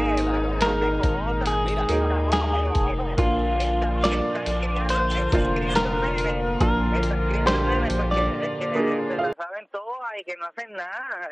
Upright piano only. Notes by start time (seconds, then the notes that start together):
Already playing: G#2 D#3 A#3 D#4 G#4
0.61 A#3 D#4 G#4
1.89 A#3 D#4 G#4
3.17 A#2 F3 A#3 D4 F4
4.03 A#3 D4 F4
5.32 A#3 D4 F4
6.61 A#2 F3 A#3 D4 F4
7.46 A#3 D4 G4
8.75 A#3 D4 G#4
9.19 G#4 F5